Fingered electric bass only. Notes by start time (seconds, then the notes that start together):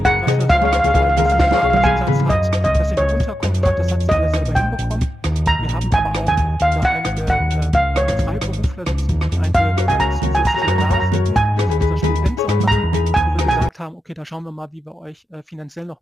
Already playing: F#1
0.27 C3
0.50 C#2
0.84 C#2
0.95 C#2
1.62 B1
2.08 C#3
2.30 F#2
2.65 C#2
2.98 C#2
3.43 F#2
3.77 F2
4.11 D#2
4.46 A#1
4.79 A#1
5.24 D#2
5.59 A#1
5.92 G#1
6.27 D#2
6.60 D#2
7.05 G#1
7.40 D#2
7.73 C#2
8.08 G#1
8.42 G#1
8.87 C#2
9.09 D#2
9.31 F2
9.55 F#2
9.89 C#2
10.22 C#2
10.67 F#2
11.02 F#2
11.36 G#2
11.69 D#2
12.03 D#2
12.48 G#2
12.83 E2
13.16 D#2
13.50 A#1